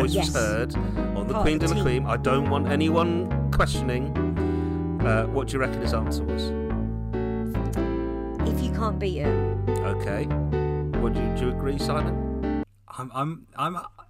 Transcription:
0.00 0.71 D2 medium
0.00 0.74 D3 soft
0.00 0.29 E3 medium
0.00 0.30 B3 soft
0.00 0.30 D4 medium
0.33 0.62 E3 medium
0.33 0.62 B3 medium
0.33 0.62 D4 medium
0.74 0.95 G#1 loud
0.74 1.59 G#2 soft
0.74 0.88 F#3 soft
0.74 0.88 B3 soft
0.74 0.88 D#4 medium
0.96 1.56 G#1 medium
0.96 1.57 F#3 medium
0.96 1.57 B3 medium
0.96 1.57 D#4 medium
1.60 2.41 C#2 medium
1.60 2.43 C#3 medium
1.60 2.21 B3 soft
1.60 2.21 F4 soft
1.60 2.21 G#4 medium
2.25 2.85 A#3 medium
2.25 2.85 D#4 medium
2.25 2.85 G#4 medium
2.45 2.65 F#2 loud
2.45 3.29 F#3 soft
2.67 3.26 F#2 medium
2.88 3.45 A#3 soft
2.88 3.46 D#4 soft
2.88 3.46 G#4 medium
3.31 4.12 C#2 loud
3.31 4.14 C#3 medium
3.74 4.14 A#3 medium
3.74 4.14 D#4 medium
3.74 4.15 G#4 medium
4.15 4.35 E2 loud
4.15 4.99 E3 soft
4.15 4.28 G3 medium
4.15 4.28 D4 soft
4.15 4.29 F#4 medium
4.36 4.96 E2 medium
4.36 4.97 G3 medium
4.36 4.98 D4 medium
4.36 4.98 F#4 medium
4.99 5.81 A1 loud
4.99 5.83 A2 soft
4.99 5.43 G3 soft
4.99 5.43 C#4 medium
4.99 5.43 F#4 medium
5.64 6.24 A3 medium
5.64 6.25 C#4 medium
5.64 6.25 F#4 medium
5.85 6.05 D2 loud
5.85 6.68 D3 soft
6.06 6.66 D2 medium
6.28 6.85 A3 medium
6.28 6.85 C#4 soft
6.28 6.85 F#4 medium
6.70 7.51 A1 medium
6.70 7.53 A2 medium
7.13 7.41 A3 soft
7.13 7.42 C#4 soft
7.13 7.42 F#4 medium
7.54 7.74 A1 loud
7.54 8.38 A2 medium
7.54 7.68 G3 medium
7.54 7.68 C4 soft
7.54 7.68 E4 medium
7.76 8.35 A1 medium
7.76 8.37 G3 medium
7.76 8.37 C4 medium
7.76 8.37 E4 medium
8.39 9.20 D2 medium
8.39 9.22 D3 medium
8.39 8.97 F#3 soft
8.39 8.97 C4 medium
8.39 8.97 D#4 medium
9.24 10.10 G1 loud
9.24 10.07 G3 medium
9.24 9.52 B3 medium
9.24 9.52 F#4 medium
9.24 9.52 A4 medium
9.67 10.48 B3 medium
9.67 10.48 F#4 soft
9.67 10.49 A4 medium
10.09 10.29 D2 loud
10.09 10.92 D3 medium
10.30 10.90 D2 loud
10.52 10.80 B3 medium
10.52 10.80 F#4 medium
10.52 10.81 A4 medium
10.93 11.80 F1 loud
10.93 11.76 F3 medium
10.93 11.12 A3 medium
10.93 11.12 D#4 soft
10.93 11.12 G4 medium
11.15 11.75 A3 medium
11.15 11.75 D#4 medium
11.15 11.76 G4 medium
11.78 11.98 C2 loud
11.78 12.62 C3 medium
11.78 12.39 A3 medium
11.78 12.39 D#4 medium
11.78 12.39 G4 medium
12.00 12.59 C2 loud
12.43 12.63 A3 medium
12.43 12.63 D4 medium
12.43 12.63 G4 medium

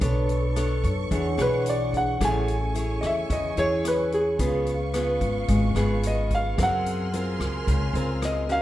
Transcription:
0.00 0.80 B1 loud
0.00 1.08 B3 medium
0.00 1.07 D4 medium
0.00 0.52 D4 medium
0.00 0.52 A4 medium
0.00 1.10 A4 medium
0.00 1.09 B4 soft
0.00 0.52 C#5 medium
0.00 1.10 C#5 medium
0.00 2.19 C#6 medium
0.00 kick medium
0.00 closed hi-hat medium
0.05 1.11 A5 medium
0.29 closed hi-hat soft
0.56 0.92 D4 medium
0.56 0.92 A4 medium
0.56 0.92 C#5 medium
0.56 cross-stick medium
0.56 closed hi-hat soft
0.84 1.09 F#2 medium
0.84 kick medium
0.84 closed hi-hat soft
1.08 1.37 E2 loud
1.08 2.18 E3 medium
1.08 2.17 D4 medium
1.08 1.27 D4 medium
1.08 2.18 G#4 medium
1.08 2.20 G#4 medium
1.08 1.28 G#4 medium
1.08 1.27 C#5 medium
1.08 2.20 F#5 medium
1.08 kick medium
1.08 closed hi-hat soft
1.12 2.19 C#5 medium
1.12 2.20 F#5 medium
1.37 2.16 B1 medium
1.37 2.16 D4 medium
1.37 2.16 G#4 medium
1.37 2.16 C#5 medium
1.37 cross-stick medium
1.37 closed hi-hat soft
1.42 1.67 B4 medium
1.66 1.94 D5 medium
1.66 closed hi-hat soft
1.93 2.22 F#5 medium
1.93 kick soft
1.93 closed hi-hat soft
2.18 2.99 A1 loud
2.18 3.27 A3 medium
2.18 4.34 C#4 soft
2.18 2.56 E4 medium
2.18 2.56 G#4 medium
2.18 4.37 G#5 medium
2.18 4.37 C#6 medium
2.18 kick medium
2.18 cross-stick medium
2.18 closed hi-hat soft
2.22 2.56 C#5 medium
2.22 4.37 E5 medium
2.22 3.01 G#5 medium
2.48 closed hi-hat soft
2.75 3.53 E4 medium
2.75 3.53 G#4 medium
2.75 3.53 C#5 medium
2.75 closed hi-hat soft
3.01 3.28 E2 medium
3.01 3.04 D#5 medium
3.01 cross-stick medium
3.01 closed hi-hat soft
3.06 3.31 E5 medium
3.30 3.55 E2 medium
3.30 4.37 E3 medium
3.30 3.58 D#5 medium
3.30 kick medium
3.30 closed hi-hat soft
3.57 4.35 E2 medium
3.57 4.35 E4 medium
3.57 4.35 G#4 medium
3.57 4.35 C#5 medium
3.57 3.85 C#5 loud
3.57 closed hi-hat soft
3.85 4.13 B4 medium
3.85 cross-stick medium
3.85 closed hi-hat soft
4.12 4.64 G#4 medium
4.12 closed hi-hat soft
4.36 5.17 C#2 loud
4.36 5.46 C#3 medium
4.36 4.75 B3 medium
4.36 6.52 C#4 soft
4.36 4.75 F4 medium
4.36 6.53 G#4 soft
4.36 6.56 B4 medium
4.36 6.54 B4 soft
4.36 6.55 F5 medium
4.36 6.56 C#6 medium
4.36 kick medium
4.36 closed hi-hat soft
4.40 4.75 G#4 medium
4.40 6.55 F5 soft
4.66 closed hi-hat soft
4.94 5.72 B3 medium
4.94 5.72 F4 medium
4.94 5.72 G#4 medium
4.94 cross-stick medium
4.94 closed hi-hat soft
5.21 5.47 G#1 medium
5.21 kick medium
5.21 closed hi-hat soft
5.48 5.74 G#1 loud
5.48 6.55 G#3 medium
5.48 kick medium
5.48 closed hi-hat soft
5.75 6.53 G#1 medium
5.75 6.54 B3 medium
5.75 6.54 F4 medium
5.75 6.54 G#4 medium
5.75 cross-stick medium
5.75 closed hi-hat soft
6.03 6.32 D#5 medium
6.03 closed hi-hat medium
6.30 kick soft
6.30 closed hi-hat soft
6.35 6.59 F5 medium
6.55 7.36 F#2 loud
6.55 7.65 F#3 medium
6.55 8.61 C4 soft
6.55 7.09 C4 medium
6.55 8.61 G#4 soft
6.55 8.61 A#4 medium
6.55 8.61 G#5 medium
6.55 8.61 C6 medium
6.55 kick medium
6.55 cross-stick medium
6.55 closed hi-hat soft
6.59 7.09 A#4 medium
6.59 8.61 A#4 soft
6.59 7.11 F#5 medium
6.59 8.61 F6 medium
6.86 closed hi-hat soft
7.13 7.91 C4 medium
7.13 7.91 F4 soft
7.13 7.91 A#4 medium
7.13 closed hi-hat soft
7.39 7.65 C#2 medium
7.39 cross-stick medium
7.39 closed hi-hat soft
7.67 7.93 C#2 medium
7.67 8.61 C#3 medium
7.67 kick medium
7.67 closed hi-hat soft
7.93 8.61 C#2 medium
7.93 8.45 C4 medium
7.93 8.45 F4 medium
7.93 8.46 A#4 medium
7.93 closed hi-hat soft
8.22 8.50 D#5 medium
8.22 cross-stick medium
8.22 closed hi-hat soft
8.49 8.61 C#4 medium
8.49 8.61 F#4 medium
8.49 8.61 A#4 medium
8.49 8.61 F5 medium
8.49 closed hi-hat soft

